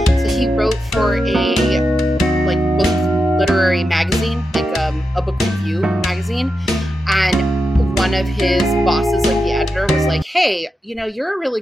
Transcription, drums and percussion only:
0.06 kick medium
0.06 ride medium
0.28 hi-hat pedal medium
0.71 ride soft
0.92 kick soft
0.92 ride medium
1.56 kick soft
1.56 snare medium
1.56 hi-hat pedal soft
1.56 ride medium
1.99 ride soft
2.20 kick soft
2.20 ride medium
2.84 kick soft
2.84 snare medium
2.84 hi-hat pedal medium
2.84 ride medium
3.48 kick soft
3.48 ride medium
4.12 kick soft
4.12 snare medium
4.12 hi-hat pedal medium
4.12 ride medium
4.54 ride soft
4.75 kick soft
4.75 ride medium
5.40 kick soft
5.40 snare medium
5.40 hi-hat pedal medium
5.40 ride medium
6.04 kick soft
6.04 ride medium
6.68 kick soft
6.68 snare medium
6.68 hi-hat pedal medium
6.68 ride medium
7.12 ride soft
7.33 kick soft
7.33 ride medium
7.75 kick medium
7.97 kick soft
7.97 snare medium
7.97 hi-hat pedal medium
7.97 ride medium
8.39 ride soft
8.60 kick soft
8.60 ride medium
9.24 kick soft
9.24 snare medium
9.24 hi-hat pedal medium
9.24 ride medium
9.67 ride soft
9.89 kick soft
9.89 ride medium

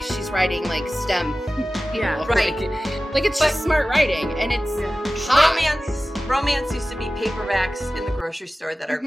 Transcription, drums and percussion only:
0.10 kick loud
0.65 snare loud
1.47 kick loud
1.75 snare loud
2.03 kick medium
2.30 kick loud
2.85 snare loud
3.68 kick loud
3.95 snare loud
4.50 kick loud
5.05 snare loud
5.88 kick loud
6.15 snare loud
6.43 kick medium
6.70 kick loud
7.25 snare loud
8.08 kick loud

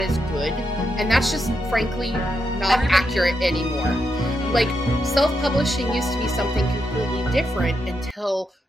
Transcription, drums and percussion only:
0.09 taiko medium
1.12 taiko medium
2.14 taiko medium
2.82 taiko loud
3.85 taiko medium
4.86 taiko medium
5.55 taiko loud
6.57 taiko medium
7.59 taiko medium

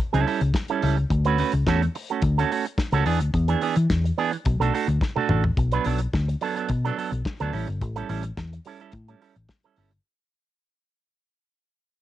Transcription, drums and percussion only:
0.14 closed hi-hat medium
0.28 open hi-hat medium
0.41 closed hi-hat soft
0.54 kick loud
0.54 snare loud
0.54 closed hi-hat medium
0.68 closed hi-hat soft
0.82 open hi-hat medium
0.97 closed hi-hat soft
1.10 kick loud
1.10 closed hi-hat medium
1.25 closed hi-hat medium
1.38 open hi-hat medium
1.52 closed hi-hat medium
1.66 kick loud
1.66 snare loud
1.66 closed hi-hat medium
1.82 closed hi-hat soft
1.95 open hi-hat medium
2.10 closed hi-hat soft
2.22 kick loud
2.22 closed hi-hat medium
2.39 closed hi-hat medium
2.52 open hi-hat medium
2.65 closed hi-hat soft
2.78 kick loud
2.78 snare loud
2.78 closed hi-hat medium
2.92 closed hi-hat soft
3.06 open hi-hat medium
3.21 closed hi-hat medium
3.34 kick loud
3.34 closed hi-hat medium
3.48 closed hi-hat medium
3.61 open hi-hat medium
3.75 closed hi-hat medium
3.90 kick loud
3.90 snare loud
3.90 closed hi-hat medium
4.05 closed hi-hat soft
4.18 open hi-hat medium
4.33 closed hi-hat soft
4.45 kick loud
4.45 closed hi-hat medium
4.61 closed hi-hat medium
4.75 open hi-hat medium
4.89 closed hi-hat soft
5.01 kick loud
5.01 snare medium
5.17 high tom medium
5.29 mid tom loud
5.44 floor tom loud
5.57 kick loud
5.57 closed hi-hat medium
5.72 closed hi-hat soft
5.84 open hi-hat medium
5.99 closed hi-hat medium
6.14 kick loud
6.14 snare loud
6.14 closed hi-hat medium
6.29 closed hi-hat soft
6.41 open hi-hat medium
6.57 closed hi-hat soft
6.69 kick loud
6.69 closed hi-hat medium
6.85 closed hi-hat soft
6.98 open hi-hat medium
7.13 closed hi-hat soft
7.25 kick loud
7.25 snare loud
7.25 closed hi-hat medium
7.40 closed hi-hat soft
7.53 open hi-hat medium
7.67 closed hi-hat soft
7.81 kick loud
7.81 closed hi-hat medium
7.96 closed hi-hat medium
8.09 open hi-hat medium
8.23 closed hi-hat medium
8.37 kick loud
8.37 snare loud
8.37 closed hi-hat medium
8.53 closed hi-hat soft
8.65 open hi-hat medium
8.80 closed hi-hat soft
8.92 kick loud
8.92 closed hi-hat medium
9.08 closed hi-hat soft
9.22 open hi-hat medium
9.36 closed hi-hat soft
9.49 kick loud
9.49 snare loud
9.49 closed hi-hat medium
9.63 closed hi-hat soft
9.76 open hi-hat medium
9.91 closed hi-hat soft

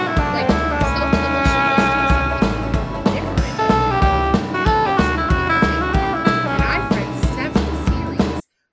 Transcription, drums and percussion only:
0.17 kick loud
0.17 open hi-hat soft
0.49 snare loud
0.49 open hi-hat medium
0.81 kick loud
0.81 open hi-hat medium
1.13 snare loud
1.13 open hi-hat medium
1.46 kick loud
1.46 open hi-hat soft
1.78 snare loud
1.78 open hi-hat medium
2.10 kick loud
2.10 open hi-hat medium
2.42 snare loud
2.42 open hi-hat soft
2.74 kick loud
2.74 open hi-hat soft
3.06 snare loud
3.06 open hi-hat soft
3.37 kick loud
3.37 crash loud
3.69 snare loud
3.69 open hi-hat medium
4.02 kick loud
4.02 open hi-hat medium
4.34 snare loud
4.34 open hi-hat medium
4.66 kick loud
4.66 open hi-hat medium
4.99 snare loud
4.99 open hi-hat medium
5.30 kick loud
5.30 open hi-hat soft
5.62 snare loud
5.62 open hi-hat medium
5.94 kick loud
5.94 open hi-hat soft
6.27 snare loud
6.27 open hi-hat medium
6.59 kick loud
6.59 open hi-hat soft
6.91 snare loud
6.91 open hi-hat medium
7.23 kick loud
7.23 open hi-hat medium
7.56 snare loud
7.56 open hi-hat soft
7.87 kick loud
7.87 open hi-hat soft
8.19 snare loud
8.19 open hi-hat soft

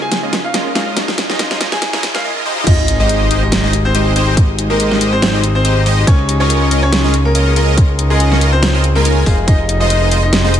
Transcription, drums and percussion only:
0.12 snare medium
0.12 closed hi-hat medium
0.33 snare medium
0.33 closed hi-hat medium
0.54 snare medium
0.54 closed hi-hat medium
0.75 snare medium
0.75 closed hi-hat medium
0.97 snare medium
0.97 closed hi-hat medium
1.08 snare medium
1.18 snare medium
1.18 closed hi-hat medium
1.30 snare medium
1.39 snare medium
1.39 closed hi-hat medium
1.51 snare medium
1.61 snare loud
1.61 closed hi-hat medium
1.72 snare medium
1.82 snare loud
1.82 closed hi-hat medium
1.93 snare medium
2.03 snare loud
2.03 closed hi-hat medium
2.15 snare medium
2.67 kick loud
2.67 closed hi-hat medium
2.67 crash loud
2.88 closed hi-hat medium
3.09 closed hi-hat medium
3.31 closed hi-hat medium
3.52 snare loud
3.52 closed hi-hat medium
3.64 snare soft
3.73 closed hi-hat medium
3.95 closed hi-hat medium
4.16 closed hi-hat medium
4.37 kick loud
4.37 closed hi-hat medium
4.59 closed hi-hat medium
4.80 closed hi-hat medium
4.91 snare soft
5.01 closed hi-hat medium
5.22 snare loud
5.22 closed hi-hat medium
5.44 closed hi-hat medium
5.65 closed hi-hat medium
5.86 open hi-hat medium
6.07 kick loud
6.07 closed hi-hat medium
6.29 closed hi-hat medium
6.50 closed hi-hat medium
6.71 closed hi-hat medium
6.93 snare loud
6.93 closed hi-hat medium
7.04 snare soft
7.14 closed hi-hat medium
7.35 closed hi-hat medium
7.56 closed hi-hat medium
7.78 kick loud
7.78 closed hi-hat medium
7.99 closed hi-hat medium
8.20 closed hi-hat medium
8.32 snare soft
8.41 closed hi-hat medium
8.63 snare loud
8.63 closed hi-hat medium
8.84 closed hi-hat medium
9.05 closed hi-hat medium
9.26 kick medium
9.26 open hi-hat medium
9.48 kick loud
9.48 closed hi-hat medium
9.69 closed hi-hat medium
9.90 closed hi-hat medium
10.11 closed hi-hat medium
10.33 snare loud
10.33 closed hi-hat medium
10.44 snare soft
10.54 closed hi-hat medium

